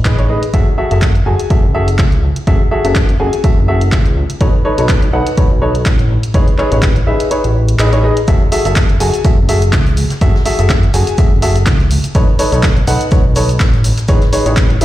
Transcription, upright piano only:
0.05 D#4 G#4 B4 D#5
0.19 D#4 G#4 B4 C#5
0.29 D#4 G#4 B4 D#5
0.54 F#4 G#4 A4 E5
0.78 F#4 G#4 A4 E5
0.91 F#4 G#4 A4 E5
1.26 F#4 G#4 A4 G#5
1.50 F#4 G#4 A4 E5
1.75 F#4 G#4 A4 E5
2.47 F#4 G#4 A4 E5
2.71 F#4 G#4 A4 E5
2.85 F#4 G#4 A4 E5
3.20 F#4 G#4 A4 G#5
3.44 F#4 G#4 A4 E5
3.68 F#4 G#4 A4 E5
4.41 D#4 A4 B4 C#5
4.65 D#4 A4 B4 C#5
4.78 D#4 A4 B4 C#5
5.13 D#4 A4 B4 F#5
5.37 D#4 A4 B4 C#5
5.62 D#4 A4 B4 C#5
6.34 D#4 G#4 B4 C#5
6.58 D#4 G#4 B4 C#5
6.72 D#4 G#4 B4 C#5
7.07 D#4 G#4 B4 E5
7.31 D#4 G#4 B4 C#5
7.79 D#4 G#4 B4 D#5
7.93 D#4 G#4 B4 C#5
8.04 D#4 G#4 B4 D#5
8.28 F#4 G#4 A4 E5
8.52 F#4 G#4 A4 E5
8.65 F#4 G#4 A4 E5
9.00 F#4 G#4 A4 G#5
9.25 F#4 G#4 A4 E5
9.49 F#4 G#4 A4 E5
10.21 F#4 G#4 A4 E5
10.46 F#4 G#4 A4 E5
10.59 F#4 G#4 A4 E5
10.94 F#4 G#4 A4 G#5
11.18 F#4 G#4 A4 E5
11.42 F#4 G#4 A4 E5
12.15 D#4 A4 B4 C#5
12.39 D#4 A4 B4 C#5
12.52 D#4 A4 B4 C#5
12.88 D#4 A4 B4 F#5
13.12 D#4 A4 B4 C#5
13.36 D#4 A4 B4 C#5
14.08 D#4 G#4 B4 C#5
14.33 D#4 G#4 B4 C#5
14.46 D#4 G#4 B4 C#5
14.81 D#4 G#4 B4 E5

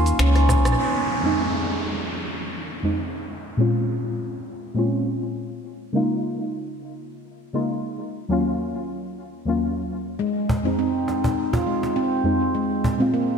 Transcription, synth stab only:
1.22 F2 G#3 C4 D#4
2.83 F2 G#3 C4 D#4
3.57 A#2 G#3 C4 C#4 F4
4.74 A#2 G#3 C4 C#4
4.79 F4
5.93 C#3 G#3 A#3 D#4 F4
7.53 C#3 G#3 A#3 D#4 F4
8.28 D#2 F#3 A#3 C#4 F4
9.45 D#2 F#3 A#3 C#4
9.49 F4
10.63 F2 G#3 C4
10.67 D#4
12.24 F2 G#3 C4 D#4
12.98 A#2 G#3 C4
13.02 F4

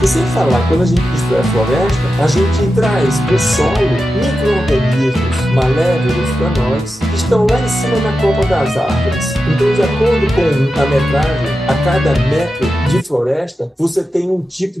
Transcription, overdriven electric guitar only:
0.03 B2 F#3 B3
0.50 E3 B3 E4
0.73 B2 F#3
0.97 B2 F#3 B3
1.43 A2 E3 A3
1.89 B2 F#3 B3
2.36 E3 B3 E4
2.59 B2 F#3
2.82 B2 F#3 B3
3.28 A2 E3 A3
3.75 B2 F#3 B3
4.22 D3 A3 D4
4.68 A3 E4 A4
4.92 muted overdriven electric guitar stroke
5.14 E3 B3 E4
5.39 B2 F#3
5.61 B2 F#3 B3
6.08 D3 A3 D4
6.54 A3 E4 A4
6.78 muted overdriven electric guitar stroke
7.01 E3 B3 E4
7.25 B2 F#3
7.48 B2 F#3 B3
7.95 D3 A3 D4
8.42 A3 E4 A4
8.66 muted overdriven electric guitar stroke
8.88 E3 B3 E4
9.12 B2 F#3
9.35 B2 F#3 B3
9.82 D3 A3 D4
10.29 A3 E4 A4
10.52 muted overdriven electric guitar stroke
10.74 D3 A3 D4
11.22 B2 F#3 B3
11.68 D3 A3 D4
12.15 A3 E4 A4
12.39 muted overdriven electric guitar stroke
12.62 E3 B3 E4
12.86 B2 F#3

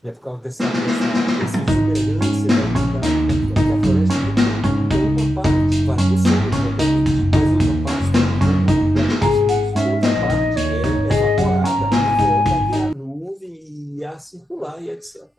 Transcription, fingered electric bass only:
1.68 G#1
2.21 G#2
2.61 A#1
3.02 D#2
3.42 G#1
3.83 F#2
4.22 G#1
4.64 G#2
5.04 C#2
5.44 F#1
5.98 F#2
6.38 G#1
6.79 C#2
7.19 F#1
7.60 D#2
8.00 F#1
8.41 F#2
8.80 F#1
9.22 G#1
9.75 G#2
10.15 A#1
10.56 D#2
10.97 G#1
11.38 F#2
11.78 G#1
12.18 G#2
12.58 G#1

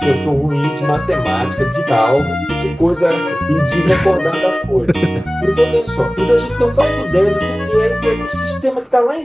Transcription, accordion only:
Already playing: F#5
0.50 A#4
0.82 C#5
1.12 D#5
1.43 C#5
1.58 D5
1.74 D5
1.90 F5
2.04 F5
2.96 A#4
3.26 C#5
3.58 D5
3.88 C#5
4.18 D#5
5.26 F#5
5.41 D#5
5.87 A#4
6.19 A#4
6.49 B4
6.64 C#5
6.80 D#5
7.26 D#5
7.59 C#5
7.74 D5
7.89 D5
8.05 C#5
8.20 D5
8.34 D5
8.50 C#5

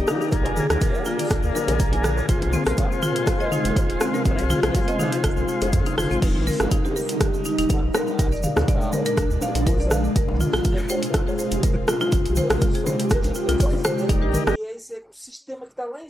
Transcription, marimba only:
0.08 D#4
0.21 D#4
0.32 A#5
0.45 G#5
0.57 G#4
0.82 A#4
1.06 F4
1.19 D5
1.55 A#4
1.68 A#4
1.80 A#5
1.93 G#5
2.04 G#4
2.29 F4
2.53 C4
2.67 A#4
3.03 F4
3.16 F4
3.27 F5
3.40 D#5
3.52 D#4
3.76 F4
4.01 C4
4.14 A#4
4.50 F4
4.63 F4
4.75 F5
4.88 D#5
4.99 D#4
5.24 F4
5.49 F4
5.62 C5
5.86 D#4
5.98 F4
6.11 C4
6.23 D#4
6.47 A#4
6.72 D#4
6.85 G4
6.96 A#4
7.21 G4
7.45 D#4
7.58 D#4
7.70 D#4
7.95 A#4
8.19 A#4
8.32 D5
8.44 F5
8.68 D5
8.93 A#4
9.06 A#4
9.18 A#4
9.42 F5
9.67 A#4
9.80 D5
9.91 F5
10.16 A#4
10.41 F4
10.54 F4
10.65 F4
10.90 C5
11.14 F4
11.27 G#4
11.39 C5
11.64 A#4
11.88 F4
12.01 F4
12.13 F4
12.37 C5
12.62 F4
12.75 G#4
12.86 C5
13.11 A#4
13.36 F4
13.49 F4
13.60 F4
13.85 C5
14.09 D#4
14.22 G4
14.34 A#4

